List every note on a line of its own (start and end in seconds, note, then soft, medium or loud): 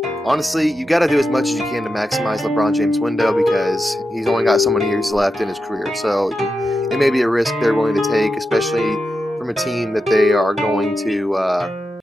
0.03 0.88 F2 medium
0.03 4.23 A#3 soft
0.03 0.30 F4 medium
0.29 1.06 D#4 medium
1.08 1.93 A#2 medium
1.08 1.59 D4 medium
1.60 2.11 F4 medium
2.12 2.98 D3 medium
2.12 2.38 C4 medium
2.38 3.16 D4 medium
3.20 4.05 A#2 medium
3.20 3.46 A#4 medium
3.47 4.24 G#4 medium
4.26 5.12 G2 medium
4.26 8.47 A#3 soft
4.26 4.78 G4 medium
4.80 5.82 F4 medium
5.34 6.18 G#2 medium
5.86 6.30 D#4 medium
6.31 6.38 G#4 medium
6.39 7.24 A#2 medium
6.39 6.89 G4 medium
6.91 7.42 F4 medium
7.45 8.30 D3 medium
7.45 7.96 D#4 medium
7.98 8.49 G#4 medium
8.51 9.35 D#3 medium
8.51 12.00 A#3 soft
8.51 8.78 G4 medium
8.78 9.53 F4 medium
9.56 10.38 F3 medium
9.56 10.05 D#4 medium
10.06 10.55 G4 medium
10.57 11.39 G3 medium
10.57 10.83 D4 medium
10.83 11.57 D#4 medium
11.60 12.00 F3 medium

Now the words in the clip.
honestly, you got to do as much as you can to maximize LeBron James' window because he's only got so many years left in his career. So it may be a risk they're willing to take, especially from a team that they are going to, uh,